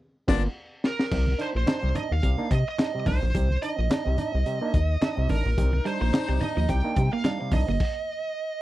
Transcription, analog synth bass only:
0.28 G1
1.12 C2
1.55 A#1
1.84 C2
2.12 D#2
2.23 C2
2.51 C3
3.07 C2
3.23 A#1
3.35 C2
3.79 A#1
4.07 C2
4.35 C2
4.74 D#2
5.18 C2
5.30 A1
5.46 A#1
5.58 C2
6.01 A#1
6.29 C2
6.57 D#2
6.69 C2
6.97 C3
7.52 C2
7.69 G1

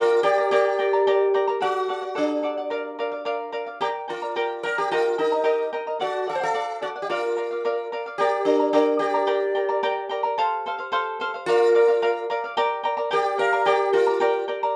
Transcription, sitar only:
Already playing: F4
0.23 G4
0.51 G4
1.62 F#4
2.18 D4
3.81 G4
4.10 F4
4.63 A#4
4.78 G4
4.91 F4
5.19 D#4
6.02 F#4
6.29 A4
6.35 C5
6.43 A4
6.82 F#4
7.02 G4
7.10 F4
8.18 G4
8.45 D4
8.73 D4
8.99 G4
11.46 F4
13.13 G4
13.39 A#4
13.66 G4
13.93 F4

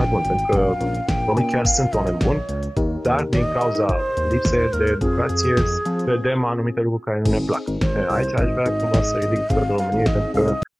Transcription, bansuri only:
Already playing: G5
0.53 G5
0.57 F5
1.09 G5
1.36 G#5
1.41 G5
1.64 F5
1.93 D#5
2.21 C#5 D#5
3.33 D#5
3.89 C5
4.73 A#4
5.01 G#4
7.81 C5
8.38 F5
8.42 D#5
9.50 F5
9.78 F5
10.06 D#5
10.34 F5
10.39 D#5

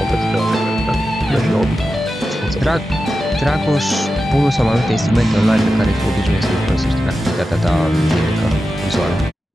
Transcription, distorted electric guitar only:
0.09 A2 E3 A3
0.51 A2 E3 A3
0.77 A2 E3 A3
0.92 A2 E3 A3
1.35 A2 E3 A3
1.61 A2 E3 A3
1.77 G2 D3 G3
2.20 G2 D3 G3
2.46 G2 D3 G3
2.62 G2 D3 G3
3.04 G2 D3 G3
3.31 G2 D3 G3
3.46 G2 D3 G3
3.88 G2 D3 G3
4.15 G2 D3 G3
4.31 G2 D3 G3
4.73 G2 D3 G3
4.99 G2 D3 G3
5.14 A2 A3
5.83 C3 C4
6.25 A2 A3
6.67 C3 C4
7.10 A2
7.52 A2
7.67 D#3 D#4
8.08 A2 A3
8.51 G2 G3
9.20 A2 A3

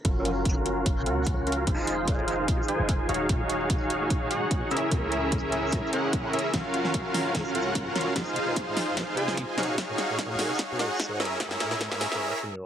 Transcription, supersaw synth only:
0.05 C#4 F4 F#4 A#4 F5
1.06 C#4 F4 F#4 A#4 F#5
1.47 C#4 F4 F#4 A#4 F5
1.67 D#4 F4 G#4 C5 F5
2.68 D#4 F4 G#4 C5 G#5
3.09 D#4 F#4 G#4 C#5 F5
3.29 D#4 F#4 G#4 C#5 F5
4.30 D#4 F#4 G#4 C#5 F#5
4.71 C#4 E4 G#4 A#4 E5
4.91 C#4 E4 G#4 A#4 E5
5.93 C#4 E4 G#4 A#4 F#5
6.33 C#4 E4 G#4 A#4 E5
6.54 C#4 F4 F#4 A#4 F5
7.55 C#4 F4 F#4 A#4 F#5
7.95 C#4 F4 F#4 A#4 F5
8.16 D#4 F4 G#4 C5 F5
9.17 D#4 F4 G#4 C5 G#5
9.58 D#4 F#4 G#4 C#5 F5
9.78 D#4 F#4 G#4 C#5 F5
10.79 D#4 F#4 G#4 C#5 F#5
11.20 C#4 E4 G#4 A#4 E5
11.40 C#4 E4 G#4 A#4 E5

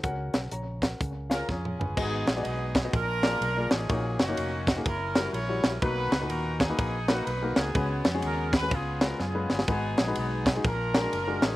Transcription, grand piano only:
0.03 C#3 C#4 F#4 A#4 F#5
0.34 A#4 F#5
0.52 C#5 A#5
0.82 A#4 F#5
1.00 C#3
1.30 C#4 F4 G#4 F5
1.49 C#5 A#5
1.79 B4 G#5
1.97 G#2 B3 F#4 G#4 D#5
2.36 B3 F#4 G#4 D5
2.43 D#5
2.84 B3 F#4 G#4 D#5
2.94 A#2
3.24 A#3 F4 G#4 D5
3.57 A#3 F4 G#4 D5
3.90 A#2 A#3 D#4 F#4 C#5
4.28 A#3 D#4 F#4 C#5
4.77 A#3 D#4 F#4 G#4
5.15 G3 E4 F#4 A#4
5.49 G3 E4 F#4 C#5
5.82 B2 A#3 D#4 F#4 B4
6.21 A#2 D#4 F#4 B4
6.69 A#3 D#4 F#4 B4
7.08 A#3 D#4 F#4 B4
7.42 A#3 D#4 F#4 A#4
7.76 C#3 G#3 C#4 F#4 B4
8.14 G#3 C#4 F#4 G#4
8.62 G#3 C#4 F#4 B4
8.72 C#3
9.01 G#3 C#4 F4 B4
9.35 G#3 C#4 F4 B4
9.68 G#2 G#3 D#4 F#4 B4
10.07 G#3 D#4 F#4 B4
10.55 G#3 D#4 F#4 G#4
10.64 A#2
10.94 G#3 D4 F#4 A#4
11.27 G#3 D4 F#4 A#4

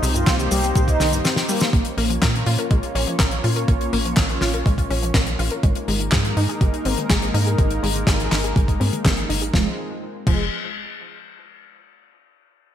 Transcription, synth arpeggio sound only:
0.02 C3
0.15 G2
0.27 C4
0.51 G3
0.64 C4
0.76 A#2
1.00 D#3
1.12 G2
1.25 C4
1.49 G3
1.61 C4
1.73 A#3
1.98 A#3
2.10 F3
2.22 A#4
2.46 F4
2.59 A#4
2.71 G#3
2.95 C#4
3.07 F3
3.20 A#4
3.44 F4
3.56 A#4
3.68 A#3
3.93 A#3
4.05 F3
4.17 A#4
4.42 F4
4.54 A#4
4.66 G#3
4.90 C#4
5.03 F3
5.15 A#4
5.39 F4
5.51 A#4
5.64 G#3
5.88 G#3
6.00 D#3
6.12 G#4
6.37 D#4
6.49 G#4
6.61 G3
6.86 C4
6.98 D#3
7.10 G#4
7.34 D#4
7.46 G#4
7.59 G#3
7.83 G#3
7.95 D#3
8.07 G#4
8.32 D#4
8.44 G#4
8.56 G3
8.80 C4
8.93 D#3
9.05 G#4
9.29 D#4
9.42 G#4
9.54 F3
10.27 F3

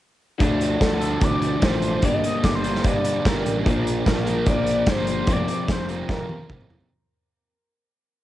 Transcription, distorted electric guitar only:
0.40 D3 F3 A3 D4
1.00 D3 F3 A3 D4
1.61 D3 F3 A3 D4
2.03 G2 D3 G3 A#3 D4
2.63 G2 D3 G3 A#3 D4
3.24 G2 D3 G3 A#3 D4
3.65 A#2 F3 A#3 D4
4.26 A#2 F3 A#3 D4
4.85 A#2 F3 A#3 D4
5.26 F2 C3 F3 A#3 C4
5.89 F2 C3 F3 A#3 C4
6.49 F2 C3 F3 A#3 C4

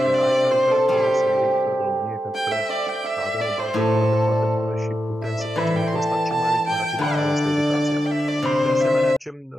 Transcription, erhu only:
Already playing: E5
0.14 D5
0.51 C5
0.71 A4
0.88 G4
2.35 G5
2.51 E5
2.70 D5
2.88 G5
3.06 E5
3.41 D5
3.59 C5
3.78 A4
5.24 E5
5.41 D5
5.58 E5
5.76 G5
5.87 C6
5.95 A5
6.31 A5
6.67 G5
7.03 D5
8.06 G5
8.11 E5
8.28 D5
8.46 C5
8.81 E5

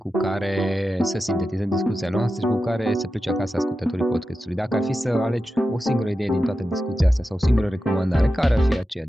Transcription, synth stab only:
0.14 G3 E4 F#4
0.57 G3 E4 F#4
1.00 G3 E4 F#4
1.28 G3 E4 F#4
1.71 G3 E4 F#4
2.14 G3 E4 F#4
2.43 B3 D4 F#4
2.85 B3 D4 F#4
3.28 B3 D4 F#4
3.57 B3 D4 F#4
4.00 B3 D4 F#4
4.71 A3 C4 G4
5.14 A3 C4 G4
5.57 A3 C4 G4
5.86 A3 C4 G4
6.29 A3 C4 G4
6.71 A3 C4 G4
7.43 A3 C4 G4
7.86 A3 C4 G4
8.14 A3 C4 G4
8.57 A3 C4 G4

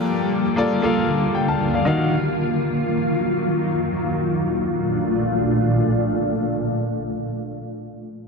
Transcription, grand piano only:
Already playing: A#3 F4 A4 D5
0.56 A#3 F4 A4 D5
0.82 A#3 F4 A4 F5
1.35 G5
1.48 F5 A5
1.74 D5 F5
1.85 D#3 D#4 F#4 F5

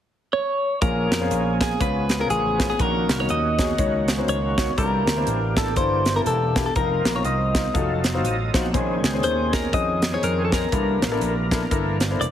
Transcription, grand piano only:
0.81 A#2 C#4 F4 G#4 A#4
1.21 C#4 F4 G#4 C5
1.61 C#4 F4 G#4 A#4
1.80 C#3 C#4 F4 G#4 B4
2.19 C#4 F4 G#4 A#4
2.59 C#4 F4 G#4 B4
2.79 A#2 C#4 D#4 F#4 A#4
3.19 C#4 D#4 F#4 A#4
3.59 C#4 D#4 F#4 G#4
3.79 C#4 D#4 F#4 C#5
4.18 C#4 D#4 F#4 C5
4.58 C#4 D#4 F#4 C#5
4.77 C3 A#3 D4 E4 A4
5.17 A#3 D4 E4 C5
5.56 A#3 D4 E4 A4
5.76 A#3 D4 E4 A4
6.16 A#3 D4 E4 A4
6.56 A#3 D4 E4 G4
6.76 C4 D#4 F4 A#4
7.15 C4 D#4 F4 A#4
7.54 C4 D#4 F4 C5
7.74 D#4 F4 F#4 A4
8.14 D#4 F4 F#4 C5
8.54 D#4 F4 F#4 C5
8.73 A#2 C#4 D#4 G#4 C5
9.13 C#4 D#4 G#4 C5
9.52 C#4 D#4 G#4 D#5
9.73 C#4 D#4 G#4 C5
10.13 C#4 D#4 G#4 C5
10.52 C#4 D#4 G#4 C5
10.72 C3 D4 E4 A4 A#4
11.12 D4 E4 A4 A#4
11.51 D4 E4 A4 A#4
11.71 D4 E4 A4 A#4
12.11 D4 E4 A4 C5

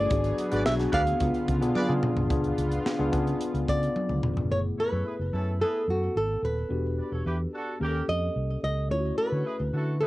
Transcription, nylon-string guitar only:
Already playing: D5
0.66 E5
0.94 F5
3.69 D5
4.52 C#5
4.80 B4
5.61 A4
5.90 F#4
6.17 A4
6.45 B4
8.09 D#5
8.64 D#5
8.91 C#5
9.18 B4
10.01 A4

